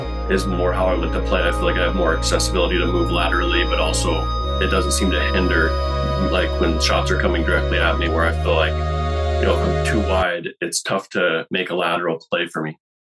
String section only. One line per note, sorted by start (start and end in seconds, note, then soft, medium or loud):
0.04 2.95 C#4 medium
0.04 2.95 D#4 medium
0.04 2.95 G#4 medium
0.04 2.95 A#4 medium
0.04 2.95 C5 medium
2.97 4.41 C#4 medium
2.97 4.41 D#4 medium
2.97 4.41 G#4 medium
2.97 4.41 A#4 medium
2.97 4.41 C5 medium
4.43 7.34 E4 medium
4.43 7.34 F#4 medium
4.43 7.34 B4 medium
4.43 7.34 C#5 medium
4.43 7.34 D#5 medium
7.36 8.07 E4 medium
7.36 8.07 F#4 medium
7.36 8.07 B4 medium
7.36 8.07 C#5 medium
7.36 8.07 D#5 medium
8.09 10.23 F#4 medium
8.09 10.23 G#4 medium
8.09 10.23 C#5 medium
8.09 10.23 D#5 medium
8.09 10.23 F5 medium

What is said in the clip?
is more how I want to play. I feel like I have more accessibility to move laterally, but also it doesn't seem to hinder like when shots are coming directly at me where I feel like, you know, if I'm too wide, it's tough to make a lateral play for me.